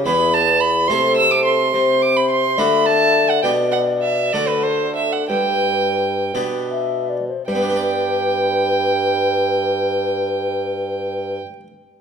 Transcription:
X:1
M:6/8
L:1/16
Q:3/8=60
K:G
V:1 name="Violin"
b2 a2 b2 c'2 e' d' c'2- | c'2 d' b c'2 b2 a3 f | g2 f2 e2 d B c2 e f | g6 z6 |
g12- | g12 |]
V:2 name="Flute"
B4 z2 A6 | c6 e6 | d6 A6 | B6 g2 e2 d c |
B12- | B12 |]
V:3 name="Harpsichord"
[E,,B,EG]6 [C,A,EA]6 | C,6 [D,A,DF]6 | [B,,DG]6 [D,A,DF]6 | G,,6 [B,,B,DG]6 |
[G,B,DGd]12- | [G,B,DGd]12 |]
V:4 name="Bassoon" clef=bass
E,,6 C,6 | C,6 D,6 | B,,6 D,6 | G,,6 B,,6 |
G,,12- | G,,12 |]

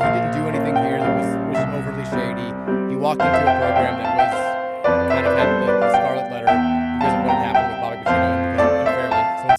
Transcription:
X:1
M:3/4
L:1/16
Q:1/4=113
K:F
V:1 name="Grand piano"
f6 g2 f4 | e8 z4 | [cf] [ce] [eg] [df] [eg]2 [fa] [eg] [cf]4 | [=Bd]2 [ce] [Bd] [Ac]2 [Bd] [df] [dg]4 |
[eg]4 [fa]2 [gb]2 [eg]4 | [cf]4 [Ad]2 [ce]2 [fa]3 [eg] |]
V:2 name="Grand piano"
B,,,4 [B,_DF]4 [B,,,G,DG]4 | C,,4 [G,CG]4 [G,CG]4 | F,,4 [A,CF]8 | F,,4 [G,=B,D]8 |
E,,4 [G,C]8 | F,,4 [A,CF]8 |]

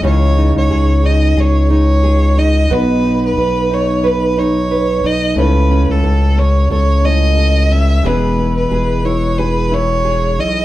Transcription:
X:1
M:4/4
L:1/16
Q:"Swing 16ths" 1/4=90
K:E
V:1 name="Violin"
c3 c3 d2 c2 c4 d2 | B3 B3 c2 B2 c4 d2 | B3 A3 c2 c2 d4 e2 | B3 B3 c2 B2 c4 d2 |]
V:2 name="Nylon-string guitar"
[C,G]2 D2 G2 D2 G2 D2 G2 D2 | [B,,B]2 D2 B2 D2 B2 D2 B2 D2 | [C,A]2 C2 A2 C2 A2 C2 A2 C2 | [E,G]2 E2 G2 E2 G2 E2 G2 E2 |]
V:3 name="Grand piano"
[G,DEc]16 | [B,DFd]16 | [A,CEc]8- [A,CEc]2 [A,CEc]6 | [G,B,EB]16 |]
V:4 name="Analog synth bass" clef=bass
C,,3 C,, C,,4 C,,8 | B,,,4 B,,,8- B,,,2 B,,,2 | C,,3 C,, C,,4 C,,8 | E,,,4 E,,,8- E,,,2 B,,,2 |]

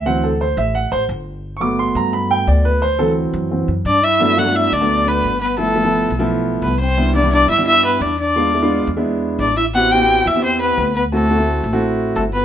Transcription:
X:1
M:4/4
L:1/16
Q:1/4=173
K:G
V:1 name="Erhu"
z16 | z16 | z12 d2 e2- | e2 f2 e2 d4 B4 B2 |
A8 z4 B2 c2- | c2 d2 d2 e2 e2 B2 d2 d2- | d6 z6 d2 e2 | f2 g4 e2 c2 B4 B2 |
A8 z4 A2 B2 |]
V:2 name="Trombone"
z16 | z16 | z12 D2 E2- | E2 F2 E2 D4 B,4 B,2 |
A,8 z4 B,2 C2- | C2 D2 D2 E2 E2 B,2 D2 D2- | D6 z6 D2 E2 | F2 G4 E2 C2 B,4 B,2 |
A,8 z4 A,2 B,2 |]
V:3 name="Grand piano"
f2 A2 c2 e2 f2 c2 z4 | z2 [^c'd']2 =c'2 _b2 =b2 g2 d2 B2 | c2 A2 z12 | [F,A,B,D] z [F,A,B,D] [F,A,B,D]3 z [F,A,B,D]6 z3 |
[=F,A,B,E] z [F,A,B,E] [F,A,B,E]3 z [F,A,B,E]6 z3 | [G,B,DE] z [G,B,DE] [G,B,DE]3 z [G,B,DE]6 z3 | [^G,B,D=F] z [G,B,DE] [G,B,DF]3 z [G,B,DE]6 z3 | [B,CEG] z [B,CEF] [B,CEF]3 z [B,CEG]6 z3 |
[A,CEF] z [A,CEF] [A,CEF]3 z [A,CEF]6 z3 |]
V:4 name="Grand piano" clef=bass
[E,F,C]2 z12 z2 | z2 [F,A,B,]12- [F,A,B,]2 | z2 [E,F,C]6 [E,F,C]2 z6 | z16 |
z16 | z16 | z16 | z16 |
z16 |]
V:5 name="Upright bass" clef=bass
D,,6 A,,,4 A,,,2 G,,,4- | G,,,6 G,,6 D,,4- | D,,6 F,,4 F,,2 G,,4- | G,,6 D,,6 G,,,4- |
G,,,6 B,,,6 C,,4- | C,,6 G,,6 E,,4- | E,,6 E,,6 A,,,4- | A,,,6 E,,6 D,,4- |
D,,6 A,,,6 G,,,4 |]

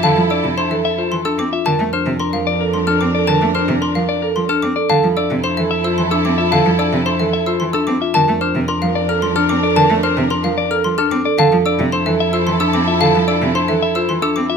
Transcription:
X:1
M:3/4
L:1/16
Q:1/4=111
K:F
V:1 name="Xylophone"
f z e' z c' e z2 c' e' d' z | a z f' z c' f z2 c' f' d' z | a z f' z c' f z2 c' f' d' z | f z e' z c' e z e' c' e' d' z |
f z e' z c' e z e' c' e' d' z | a z f' z c' f z f' c' f' d' z | a z f' z c' f z f' c' f' d' z | f z e' z c' e z e' c' e' d' z |
f z e' z c' e z e' c' e' d' z |]
V:2 name="Clean electric guitar"
a z d z c z e c z A z e | a z c z B z d B z A z d | a z c z B z d B z A z d | a z d z c z e c z A z e |
a z d z c z e c z A z e | a z c z B z d B z A z d | a z c z B z d B z A z d | a z d z c z e c z A z e |
a z d z c z e c z A z e |]
V:3 name="String section"
[EA]8- [EA]3 z | [DB]12- | [DB]8- [DB]3 z | [EA]12- |
[EA]8- [EA]3 z | [DB]12- | [DB]8- [DB]3 z | [EA]12- |
[EA]8- [EA]3 z |]
V:4 name="Marimba"
A z D z D A z F z D z F | B z D z D B z A z D z A | B z D z D B z A z D z A | A z D z D A z F z D z F |
A z D z D A z F z D z F | B z D z D B z A z D z A | B z D z D B z A z D z A | A z D z D A z F z D z F |
A z D z D A z F z D z F |]
V:5 name="Cello" clef=bass
D, F, z C, z E, z2 E, z C z | D, A, z C, z F, z2 F, z C z | D, A, z C, z F, z2 F, z C z | D, F, z C, z E, z2 E, z C z |
D, F, z C, z E, z2 E, z C z | D, A, z C, z F, z2 F, z C z | D, A, z C, z F, z2 F, z C z | D, F, z C, z E, z2 E, z C z |
D, F, z C, z E, z2 E, z C z |]
V:6 name="Double bass" clef=bass
F,,12 | F,,12- | F,,12 | F,,12- |
F,,12 | F,,12- | F,,12 | F,,12- |
F,,12 |]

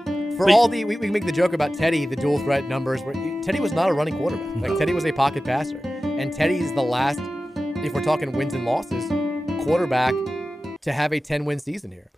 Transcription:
X:1
M:7/4
L:1/8
Q:1/4=156
K:Cmix
V:1 name="Nylon-string guitar"
D2 C D2 D E2 D E2 C E E- | E C E2 D C2 D E2 G F2 E | D2 C D2 D E2 D F2 D F F- | F D F2 E D2 E F2 G F2 E |]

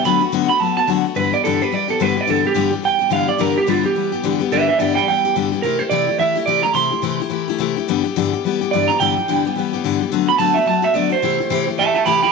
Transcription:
X:1
M:4/4
L:1/8
Q:"Swing" 1/4=214
K:G
V:1 name="Clean electric guitar"
b z2 b a a z2 | B d A B d A B d | A G2 z g2 =f d | _B G =F G4 z |
[Be] [Be] [dg] [dg] g2 z2 | _B c d2 e z d _b | c'6 z2 | z6 d _b |
g6 z2 | z b a e a e d c- | c3 z [ea] [ea] [gb] [gb] |]
V:2 name="Steel-string acoustic guitar"
[D,F,A,B,F] [A,B,F] [D,F,A,B,F] [B,F] [F,A,B,F] [A,B,F] [D,F,A,B,F] F | [G,,D,E,G,B,G] [E,G,B,G] [G,,D,E,G,B,G] [E,G,B,G] [E,G,B,G] [E,G,B,G] [G,,D,E,G,B,G] [E,G,B,G] | [G,,D,E,G,B,G] [E,G,B,G] [G,,D,E,G,B,G] [E,G,B,G] [E,G,B,G] [E,G,B,G] [G,,D,E,G,B,G] [E,G,B,G] | [G,,D,E,G,B,G] [E,G,B,G] [G,,D,E,G,B,G] [E,G,B,G] [E,G,B,G] [E,G,B,G] [G,,D,E,G,B,G] [E,G,B,G] |
[G,,D,E,G,B,G] [E,G,B,G] [G,,D,E,G,B,G] [E,G,B,G] [E,G,B,G] [E,G,B,G] [G,,D,E,G,B,G] [E,G,B,G] | [C,E,A,EG] [A,EG] [C,E,A,EG] [A,EG] [E,A,EG] [A,EG] [C,E,A,EG] [A,EG] | [C,E,A,EG] [A,EG] [C,E,A,EG] [A,EG] [E,A,EG] [A,EG] [C,E,A,EG] [A,EG] | [G,,D,E,G,B,G] [E,G,B,G] [G,,D,E,G,B,G] [E,G,B,G] [E,G,B,G] [E,G,B,G] [G,,D,E,G,B,G] [E,G,B,G] |
[G,,D,E,G,B,G] [E,G,B,G] [G,,D,E,G,B,G] [E,G,B,G] [E,G,B,G] [E,G,B,G] [G,,D,E,G,B,G] [E,G,B,G] | [D,F,A,B,F] [A,B,F] [D,F,A,B,F] [A,B,F] [F,A,B,F] [A,B,F] [D,F,A,B,F] [A,B,F] | [C,E,A,EG] [A,EG] [C,E,A,EG] [A,EG] [E,A,EG] [A,EG] [C,E,A,EG] [A,EG] |]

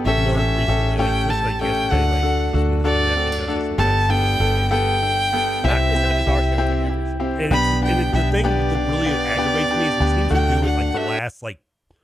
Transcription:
X:1
M:6/8
L:1/16
Q:3/8=64
K:G
V:1 name="Violin"
e2 e4 g2 a2 g2 | f4 z2 d4 z2 | a2 g4 g6 | e8 z4 |
b2 g2 e2 d6- | d6 g2 f2 e2 |]
V:2 name="Grand piano"
[^CGA]2 [CGA]2 [CGA]2 [CGA]2 [GA]2 [CGA]2 | [DFA]2 [DFA]2 [DFA]2 [DFA]2 [FA]2 [DFA]2 | [B,GA]2 [B,GA]2 [B,GA]2 [B,GA]2 [GA]2 [B,GA]2 | [CEG]2 [CEG]2 [CEG]2 [CEG]2 [EG]2 [CEG]2 |
[B,DG]2 [B,DG]2 [B,DG]2 [B,DG]2 [DG]2 [B,DG]2 | [B,DG]2 [B,DG]2 [B,DG]2 [A,DF]2 [DF]2 [A,DF]2 |]
V:3 name="Steel-string acoustic guitar"
E,2 ^C2 G2 A,2 C2 A,2 | A,2 D2 F2 A,2 C D A,2 | G,2 D2 A2 B,2 D2 B,2 | C2 E2 G2 C2 E2 C2 |
B,2 D2 G2 B,2 D2 B,2 | B,2 D2 G2 A,2 D2 A,2 |]
V:4 name="Fingered electric bass" clef=bass
A,,,4 A,,,8 | D,,4 D,,8 | G,,,4 G,,,8 | C,,4 C,,8 |
B,,,4 B,,,8 | D,,4 D,,2 D,,4 z2 |]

